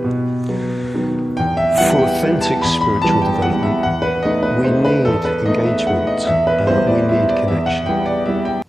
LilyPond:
<<
  \new Staff \with { instrumentName = "Grand piano" } { \time 3/4 \key e \minor \tempo 4 = 147 <g' b'>2 r4 | g''8 e''8 fis''8 g''4 a''8 | b''8 b''8 a''8 g''8 fis''8 e''8 | fis''8 b'8 dis''8 b'8 c''8 b'8 |
a'8 b'8 dis''8 e''8 fis''8 dis''8 | e''8 b'8 c''8 d''8 e''8 d''8 | e''8 fis''8 g''8 d''8 e''8 g''8 | }
  \new Staff \with { instrumentName = "Grand piano" } { \time 3/4 \key e \minor b,4 <fis b>4 <dis fis b>4 | e,4 <e g b>4 <e g b>4 | e,4 <e g b>4 <e g b>4 | e,4 <a b dis'>4 <a b dis'>4 |
e,4 <a b dis'>4 <a b dis'>4 | e,4 <g b e'>4 <g b e'>4 | e,4 <g b e'>4 <g b e'>4 | }
>>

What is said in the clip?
For authentic spiritual development, we need engagement, uh, we need connection.